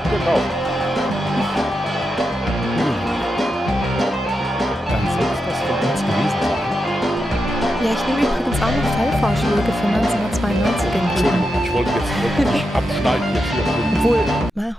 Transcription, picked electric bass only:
\new Staff \with { instrumentName = "Picked electric bass" } { \clef bass \time 4/4 \key d \minor \tempo 4 = 198 f,,8 f,,8 c,8 f,,8 f,,8 f,,8 a,,8 g,,8 | g,,8 g,,8 d,8 g,,8 g,,8 g,,8 g,,8 c,8 | bes,,8 bes,,8 f,8 bes,,8 bes,,8 bes,,8 bes,,8 f,8 | c,8 c,8 g,8 c,8 c,8 c,8 c,8 e,,8 |
f,,8 f,,8 c,8 f,,8 f,,8 f,,8 a,,8 g,,8 | g,,8 g,,8 d,8 g,,8 g,,8 g,,8 g,,8 a,,8 | bes,,8 bes,,8 f,8 bes,,8 bes,,8 bes,,8 bes,,8 f,8 | d,,8 d,,8 d,,8 d,,8 d,8 d,,8 d,,8 bes,,8 |
bes,,8 bes,,8 bes,,8 bes,,8 bes,,8 bes,,8 f,,8 f,,8 | f,,8 f,,8 f,,8 f,,8 f,8 f,,8 f,,8 g,,8 | g,,8 g,,8 g,,8 g,,8 g,,8 g,,8 d,,8 g,,8 | d,,8 d,,8 d,,8 d,,8 d,8 d,,8 d,,8 bes,,8 | }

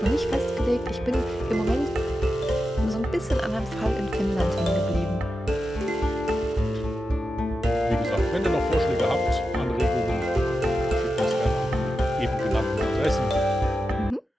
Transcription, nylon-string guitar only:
\new Staff \with { instrumentName = "Nylon-string guitar" } { \time 2/4 \key bes \lydian \tempo 4 = 110 f,8 f8 d'8 f8 | f,8 c8 c'8 c8 | c8 c'8 a8 c8 | c8 g8 c'8 g8 |
g,8 g8 c'8 g8 | d8 a8 d'8 a8 | a,8 a8 d'8 a8 | bes,8 <bes d' f'>8 f,8 <bes d' f'>8 |
f,8 <bes d' f'>8 f,8 <bes d' f'>8 | f,8 <f a c'>8 c8 <f a c'>8 | c8 <f a c'>8 c8 <f a c'>8 | c8 <g c' e'>8 g,8 <g c' e'>8 |
g,8 <g c' e'>8 g,8 <g c' e'>8 | }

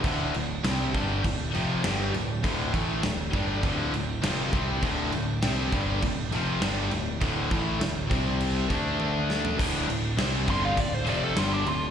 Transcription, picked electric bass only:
\new Staff \with { instrumentName = "Picked electric bass" } { \clef bass \time 4/4 \key c \lydian \tempo 4 = 101 d,,8 d,,8 c,8 g,,8 d,,8 f,,8 g,,8 d,,8 | d,,8 a,,8 d,,8 g,,8 d,,8 d,,8 f,,8 c,8 | d,,8 d,,8 c,8 g,,8 d,,8 f,,8 g,,8 d,,8 | d,,8 a,,8 d,,8 c,4 d,4. |
d,,8 d,,8 c,8 g,,8 d,,8 f,,8 g,,8 d,,8 | }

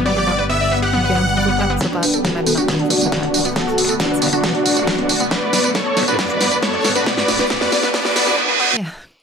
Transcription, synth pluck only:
\new Staff \with { instrumentName = "Synth pluck" } { \time 4/4 \key d \major \tempo 4 = 137 b16 g'16 b16 b'16 b16 d''16 b16 g'16 b16 b'16 b16 r16 d''16 b16 g'16 b16 | r16 fis'16 b16 a'16 b16 b'16 b16 fis'16 b16 a'16 b16 r16 b'16 b16 fis'16 b16 | b16 fis'16 b16 a'16 b16 b'16 b16 fis'16 b16 a'16 b16 r16 b'16 b16 fis'16 b16 | b16 fis'16 b16 b'16 b16 d''16 b16 fis'16 b16 fis'16 b16 b'16 b16 d''16 b16 fis'16 |
b16 fis'16 b16 b'16 b16 fis'16 b16 b'16 b16 fis'16 b16 fis'16 b16 fis'16 b16 fis'16 | }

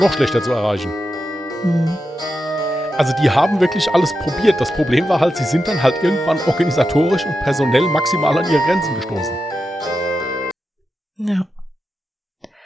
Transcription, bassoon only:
\new Staff \with { instrumentName = "Bassoon" } { \clef bass \time 3/4 \key ees \major \tempo 4 = 86 ees8 c8 aes,8 g,8 bes,8 d8 | ees8 d8 c8 bes,8 aes,8 g,8 | f,8 ees,8 d,8 f,8 ees,8 ees8 | f,8 aes,8 g,8 aes,8 bes,8 aes,8 |
g,8 a,8 bes,8 g,8 f,8 c,8 | }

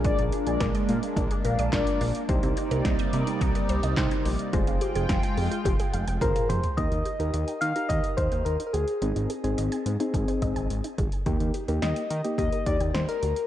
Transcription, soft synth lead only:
\new Staff \with { instrumentName = "Soft synth lead" } { \time 4/4 \key ees \major \tempo 4 = 107 aes'8 r2. r8 | r1 | r2. bes'8 c''8 | ees''4. f''8 ees''8 c''8 bes'16. bes'32 aes'8~ |
aes'8 r2. r8 | r4 ees''4 ees''8 d''8 c''16 bes'8. | }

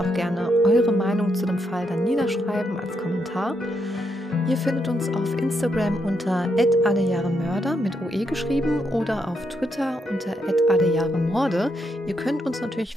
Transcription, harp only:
\new Staff \with { instrumentName = "Harp" } { \time 3/4 \key b \major \tempo 4 = 84 << { cis''8 ais'8 gis'4 gis'8 gis'8 | a'8 b'8 a'4 b'8 d''8 | cis''8 b'8 g'4 b'4 | ais'2 r8 gis'8 |
b'8 cis''8 dis''8 cis''8 b'8 ais'8 | b'8 gis'8 gis'4. b'8 | } \\ { <fis ais fis' gis'>8 ais8 fis'8 gis'8 fis'8 ais8 | g8 b8 g'8 a'8 g'8 b8 | e8 b8 e'8 g'8 e'8 b8 | fis8 ais8 cis'8 fis'8 cis'8 ais8 |
b8 dis'8 fis'8 dis''8 fis'8 dis'8 | e8 b8 e'8 gis'8 e'8 b8 | } >> }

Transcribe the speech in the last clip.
auch gerne eure Meinung zu dem Fall dann niederschreiben als Kommentar. Ihr findet uns auf Instagram unter @allejahremörder mit OE geschrieben oder auf Twitter unter @allejahremorde. Ihr könnt uns natürlich